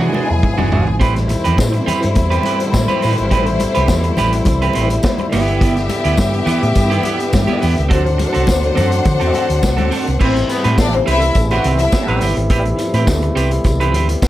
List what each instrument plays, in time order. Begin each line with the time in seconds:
Already playing: french horn section D3 F#3 G#3 B3 E4, string section G#4 G#5
0.00 clean electric guitar G#3 D4 F#4, mid tom
0.13 clean electric guitar G#3 D4 F#4, muted conga
0.29 fingered electric bass E2, muted clean electric guitar stroke
0.43 muted clean electric guitar stroke, kick, mid tom, high conga
0.58 fingered electric bass F#1, clean electric guitar G#3 D4 F#4, floor tom, high conga
0.72 fingered electric bass G1, clean electric guitar G#3 D4 F#4, floor tom
0.86 fingered electric bass G#1, muted clean electric guitar stroke, floor tom
1.00 fingered electric bass A1, french horn section B2 C3 G3 A3 E4, string section G3 E4 C5, clean electric guitar C4 G4 B4, kick, closed hi-hat, tambourine, muted conga
1.16 muted clean electric guitar stroke, snare, closed hi-hat
1.29 muted clean electric guitar stroke, closed hi-hat, tambourine, muted conga
1.44 fingered electric bass E2, clean electric guitar C4 G4 B4, closed hi-hat
1.58 fingered electric bass A2, kick, snare, tambourine, high conga
1.73 muted clean electric guitar stroke, closed hi-hat
1.86 clean electric guitar C4 G4 B4, closed hi-hat, tambourine, low conga
2.02 fingered electric bass G2, muted clean electric guitar stroke, closed hi-hat
2.15 fingered electric bass E2, muted clean electric guitar stroke, kick, closed hi-hat, tambourine, muted conga
2.30 clean electric guitar C4 G4 B4, closed hi-hat
2.43 clean electric guitar C4 G4 B4, closed hi-hat, tambourine, muted conga
2.60 muted clean electric guitar stroke, closed hi-hat
2.73 fingered electric bass A2, muted clean electric guitar stroke, kick, snare, tambourine, high conga
2.88 clean electric guitar C4 G4 B4, closed hi-hat, high conga
3.02 fingered electric bass A2, clean electric guitar C4 G4 B4, open hi-hat, tambourine
3.17 fingered electric bass G#1, muted clean electric guitar stroke, closed hi-hat
3.31 fingered electric bass A1, clean electric guitar C4 G4 B4, kick, closed hi-hat
3.46 muted clean electric guitar stroke, closed hi-hat
3.59 muted clean electric guitar stroke, closed hi-hat, tambourine, muted conga
3.75 fingered electric bass C2, clean electric guitar C4 G4 B4, closed hi-hat
3.88 fingered electric bass E2, kick, snare, tambourine, high conga
4.04 muted clean electric guitar stroke, closed hi-hat
4.17 fingered electric bass A1, clean electric guitar C4 G4 B4, closed hi-hat, tambourine, low conga
4.33 muted clean electric guitar stroke, closed hi-hat
4.45 fingered electric bass C2, muted clean electric guitar stroke, kick, closed hi-hat, tambourine, muted conga, low conga
4.62 clean electric guitar C4 G4 B4, closed hi-hat
4.73 fingered electric bass A1, clean electric guitar C4 G4 B4, closed hi-hat, tambourine, muted conga
4.90 muted clean electric guitar stroke, closed hi-hat
5.03 muted clean electric guitar stroke, kick, snare, tambourine, high conga
5.18 muted clean electric guitar stroke, closed hi-hat, high conga
5.32 fingered electric bass G1, french horn section D3 E3 B3, clean electric guitar B3 E4 G4, string section B3 G4 E5, open hi-hat, tambourine
5.48 clean electric guitar B3 E4 G4, closed hi-hat
5.61 clean electric guitar B3 E4 G4, kick, closed hi-hat, tambourine
5.76 muted clean electric guitar stroke, snare, closed hi-hat
5.89 muted clean electric guitar stroke, closed hi-hat, tambourine, muted conga
6.04 fingered electric bass D2, clean electric guitar B3 E4 G4, closed hi-hat
6.17 fingered electric bass G2, kick, snare, tambourine, high conga
6.33 muted clean electric guitar stroke, closed hi-hat
6.46 clean electric guitar B3 E4 G4, closed hi-hat, tambourine, low conga
6.63 fingered electric bass A2, muted clean electric guitar stroke, closed hi-hat
6.75 fingered electric bass G2, muted clean electric guitar stroke, kick, closed hi-hat, tambourine, muted conga
6.90 clean electric guitar B3 E4 G4, closed hi-hat
7.03 clean electric guitar B3 E4 G4, closed hi-hat, muted conga
7.19 muted clean electric guitar stroke, closed hi-hat
7.33 fingered electric bass G2, muted clean electric guitar stroke, kick, snare, tambourine, high conga
7.47 clean electric guitar B3 E4 G4, closed hi-hat, high conga
7.60 fingered electric bass E2, clean electric guitar B3 E4 G4, open hi-hat, tambourine
7.76 fingered electric bass C#2, muted clean electric guitar stroke, closed hi-hat
7.89 fingered electric bass D2, french horn section F#3 A3 C4 F#4, clean electric guitar C4 F#4 A4, string section D4 C5 F#5, kick, closed hi-hat
8.04 muted clean electric guitar stroke, closed hi-hat
8.18 muted clean electric guitar stroke, closed hi-hat, tambourine, muted conga
8.33 fingered electric bass C2, clean electric guitar C4 F#4 A4, closed hi-hat
8.47 fingered electric bass D2, kick, snare, tambourine, high conga
8.62 muted clean electric guitar stroke, closed hi-hat
8.76 fingered electric bass F#2, clean electric guitar C4 F#4 A4, closed hi-hat, tambourine, low conga
8.91 muted clean electric guitar stroke, closed hi-hat
9.05 fingered electric bass D3, muted clean electric guitar stroke, kick, closed hi-hat, tambourine, muted conga, low conga
9.20 fingered electric bass E2, clean electric guitar C4 F#4 A4, closed hi-hat
9.34 clean electric guitar C4 F#4 A4, closed hi-hat, tambourine, muted conga
9.49 fingered electric bass D2, muted clean electric guitar stroke, closed hi-hat
9.63 fingered electric bass C2, muted clean electric guitar stroke, kick, snare, tambourine, high conga
9.77 fingered electric bass D2, clean electric guitar C4 F#4 A4, closed hi-hat, high conga
9.91 clean electric guitar C4 F#4 A4, open hi-hat, tambourine
10.06 fingered electric bass C2, muted clean electric guitar stroke, closed hi-hat
10.20 fingered electric bass A1, french horn section C3 G3 A3 B3 E4, clean electric guitar C4 G4 B4, string section C4 C5, kick, crash, tambourine
10.35 muted clean electric guitar stroke, snare, closed hi-hat
10.48 string section B3 B4, muted clean electric guitar stroke, closed hi-hat, tambourine
10.64 fingered electric bass A2, clean electric guitar C4 G4 B4, closed hi-hat
10.78 fingered electric bass A1, string section D4 D5, kick, snare, tambourine
10.93 string section C4 C5, muted clean electric guitar stroke, closed hi-hat
11.06 fingered electric bass C2, clean electric guitar C4 G4 B4, string section E4 E5, closed hi-hat, tambourine
11.22 muted clean electric guitar stroke, closed hi-hat
11.35 fingered electric bass A1, muted clean electric guitar stroke, kick, closed hi-hat, tambourine
11.51 clean electric guitar C4 G4 B4, string section F#4 F#5, closed hi-hat
11.64 fingered electric bass C2, clean electric guitar C4 G4 B4, closed hi-hat, tambourine
11.79 string section E4 E5, muted clean electric guitar stroke, closed hi-hat
11.92 muted clean electric guitar stroke, kick, snare, tambourine
12.08 fingered electric bass A1, clean electric guitar C4 G4 B4, closed hi-hat
12.21 fingered electric bass G1, clean electric guitar C4 G4 B4, open hi-hat, tambourine
12.36 fingered electric bass G#1, muted clean electric guitar stroke, closed hi-hat
12.50 fingered electric bass A1, clean electric guitar C4 G4 B4, kick, closed hi-hat
12.65 muted clean electric guitar stroke, closed hi-hat
12.79 muted clean electric guitar stroke, closed hi-hat, tambourine
12.94 fingered electric bass A2, clean electric guitar C4 G4 B4, closed hi-hat
13.07 fingered electric bass D2, kick, snare, tambourine
13.22 muted clean electric guitar stroke, closed hi-hat
13.35 fingered electric bass C2, clean electric guitar C4 G4 B4, closed hi-hat, tambourine
13.51 muted clean electric guitar stroke, closed hi-hat
13.64 fingered electric bass C2, muted clean electric guitar stroke, kick, closed hi-hat, tambourine
13.80 clean electric guitar C4 G4 B4, closed hi-hat
13.93 fingered electric bass D2, clean electric guitar C4 G4 B4, closed hi-hat
14.09 muted clean electric guitar stroke, closed hi-hat
14.22 muted clean electric guitar stroke, kick, snare, tambourine